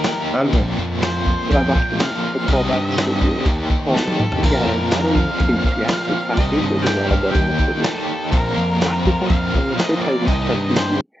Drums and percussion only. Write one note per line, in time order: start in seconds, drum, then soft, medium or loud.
0.04 snare loud
0.04 crash medium
0.53 kick loud
0.53 crash medium
1.02 snare loud
1.02 crash medium
1.26 kick medium
1.51 kick loud
1.51 crash medium
1.75 kick medium
1.99 snare loud
1.99 crash medium
2.48 kick loud
2.48 crash medium
2.98 snare loud
2.98 crash medium
3.21 kick medium
3.46 kick loud
3.46 crash medium
3.70 kick medium
3.96 snare medium
4.07 high tom medium
4.20 mid tom medium
4.32 floor tom medium
4.43 kick loud
4.43 crash loud
4.91 snare loud
4.91 crash medium
5.16 kick medium
5.40 kick medium
5.40 crash medium
5.64 kick medium
5.88 snare loud
5.88 crash medium
6.37 kick loud
6.37 crash medium
6.86 snare loud
6.86 crash medium
7.11 kick medium
7.35 kick loud
7.35 crash medium
7.59 kick medium
7.84 snare loud
7.84 crash medium
8.32 kick loud
8.32 crash medium
8.81 snare loud
8.81 crash medium
9.05 kick medium
9.30 kick loud
9.30 crash medium
9.54 kick medium
9.79 snare loud
9.79 crash medium
10.28 kick loud
10.28 crash medium
10.76 snare loud
10.76 crash medium